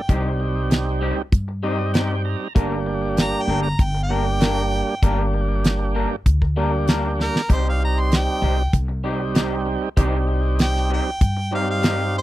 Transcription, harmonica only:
0.00 0.28 G5 medium
3.21 3.43 A#5 medium
3.42 3.60 G5 medium
3.63 3.85 A#5 medium
3.83 4.01 G5 medium
4.03 5.21 G5 medium
7.22 7.50 A#4 medium
7.53 7.66 C5 medium
7.69 7.81 F5 medium
7.84 8.01 A#5 medium
8.00 8.17 C6 medium
8.16 8.74 G5 medium
10.62 10.91 G5 medium
10.93 11.52 G5 medium
11.55 11.68 F5 medium
11.71 12.14 F5 medium
12.18 12.22 C5 medium

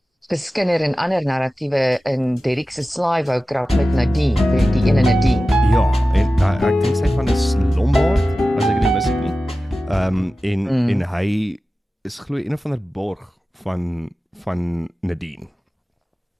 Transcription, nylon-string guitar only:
3.71 4.58 C#3 medium
3.71 4.15 F#3 medium
3.71 4.15 B3 soft
3.71 4.15 E4 medium
4.38 4.79 F#3 medium
4.38 4.79 B3 medium
4.38 4.79 E4 medium
4.60 5.47 G#2 medium
4.82 5.45 F#3 medium
4.82 5.46 B3 medium
4.82 5.46 E4 medium
5.49 6.36 B2 medium
5.49 6.12 A3 medium
5.49 6.12 E4 medium
6.17 6.57 A3 soft
6.17 6.57 E4 medium
6.39 7.25 F#2 medium
6.61 7.24 A3 medium
6.61 7.24 E4 medium
6.61 7.24 G#4 medium
7.27 8.14 C#3 medium
7.27 7.71 B3 medium
7.27 7.71 C#4 medium
7.27 7.72 G4 medium
7.94 8.35 B3 medium
7.94 8.35 C#4 medium
7.94 8.35 G4 medium
8.17 9.03 C#3 medium
8.38 9.01 B3 medium
8.38 9.02 C#4 medium
8.38 9.02 G4 medium
9.05 9.92 D3 medium
9.05 9.49 B3 medium
9.05 9.49 E4 medium
9.05 9.50 F#4 medium
9.71 10.12 B3 medium
9.71 10.13 E4 medium
9.71 10.13 F#4 medium
9.93 10.35 A2 medium
10.16 10.79 E3 medium
10.16 10.79 B3 medium
10.16 10.80 D#4 medium

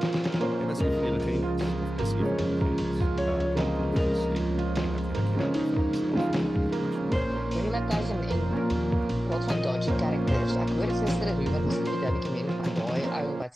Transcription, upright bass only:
0.81 1.96 C#2 medium
1.99 2.19 G#1 medium
2.38 2.58 F2 loud
2.78 3.93 C#2 loud
3.97 5.12 C#2 loud
5.15 5.35 G#1 medium
7.12 8.27 A#1 loud
8.31 8.50 F1 medium
8.70 8.90 D#2 loud
9.10 10.25 A#1 loud
10.28 11.43 A#1 loud
11.46 11.66 F1 medium

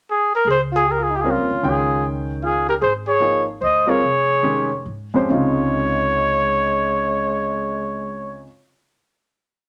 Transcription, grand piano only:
1.24 1.47 G3 soft
1.24 1.47 C4 soft
1.24 1.47 F4 soft
1.24 1.48 A#4 medium
1.63 2.73 D#3 medium
1.63 2.73 G#3 soft
1.63 2.73 C#4 medium
1.63 2.73 G5 medium
3.20 3.44 F3 soft
3.20 3.44 A#3 soft
3.20 3.44 D#4 soft
3.20 3.45 G#4 medium
3.86 3.99 G3 medium
3.86 4.00 C4 medium
3.86 4.00 F4 medium
3.86 4.00 A#4 medium
4.43 4.68 D#3 medium
4.43 4.68 G#3 medium
4.43 4.68 C#4 soft
4.43 4.69 G4 medium
5.14 5.29 F2 medium
5.14 5.28 G#3 medium
5.14 5.30 C#4 medium
5.14 5.30 G4 medium
5.14 5.30 C5 medium
5.29 8.45 C3 medium
5.29 8.43 C#3 medium
5.29 8.44 G#3 medium
5.29 8.45 D#4 medium
5.29 8.46 F4 medium

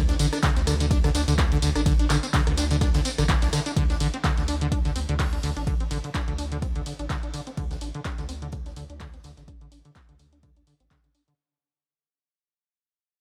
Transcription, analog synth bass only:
0.00 0.14 D2 loud
0.19 0.29 A1 medium
0.56 1.10 D2 medium
1.15 1.25 D2 medium
1.28 1.58 D2 loud
1.62 1.72 D2 loud
1.75 2.06 A1 medium
2.10 2.20 A1 medium
2.47 3.01 D2 medium
3.18 3.36 A1 loud
3.42 3.50 C2 loud
3.77 3.95 D2 medium
4.00 4.10 A1 medium
4.37 4.91 D2 medium
4.96 5.06 D2 medium
5.09 5.39 D2 loud
5.43 5.53 D2 loud
5.56 5.87 A1 medium
5.91 6.01 A1 medium
6.28 6.82 D2 medium
6.99 7.07 A1 medium
7.57 7.76 D2 loud
7.81 7.91 A1 medium
8.18 8.72 D2 medium
8.77 8.86 D2 medium
8.90 9.20 D2 medium
9.24 9.34 D2 medium
9.37 9.68 A1 medium
9.72 9.82 A1 medium
10.09 10.63 D2 medium
10.80 10.88 A1 medium

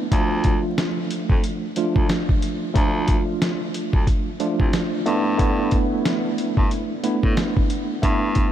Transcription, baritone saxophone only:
0.12 0.59 D2 loud
1.30 1.42 F2 medium
1.96 2.08 D2 medium
2.76 3.22 D2 loud
3.93 4.06 D2 medium
4.60 4.72 C2 medium
5.07 5.83 G2 loud
6.57 6.70 G2 medium
7.24 7.36 A2 medium
8.03 8.50 G2 loud

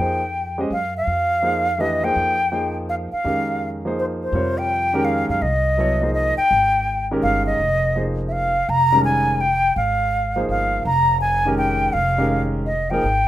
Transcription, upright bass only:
0.00 0.67 F2 medium
0.70 1.04 F#2 medium
1.07 2.12 F2 medium
2.16 3.08 F2 medium
3.13 muted upright bass stroke soft
3.25 4.30 F2 medium
4.32 5.25 F2 medium
5.29 5.41 F#2 medium
5.42 6.34 C2 medium
6.38 muted upright bass stroke soft
6.51 7.19 G#1 medium
7.23 7.57 G1 medium
7.59 8.64 F1 medium
8.69 9.73 F1 medium
9.76 10.45 G#1 medium
10.49 10.83 G1 medium
10.85 11.90 F1 medium
11.94 12.99 F1 medium
13.04 13.27 G#1 medium

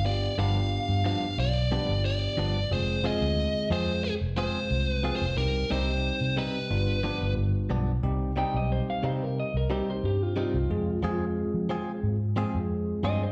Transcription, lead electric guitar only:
0.06 0.36 D5 medium
0.39 1.05 F5 loud
1.06 1.39 F5 loud
1.40 2.04 D5 loud
2.05 2.73 D5 loud
2.73 3.06 C5 loud
3.06 3.68 D#5 loud
3.73 4.04 C5 medium
4.04 4.13 G#4 medium
4.38 4.93 C5 loud
4.93 5.15 B4 loud
5.16 5.36 C5 medium
5.38 5.71 A#4 medium
5.71 6.38 C5 medium
6.39 7.34 B4 medium

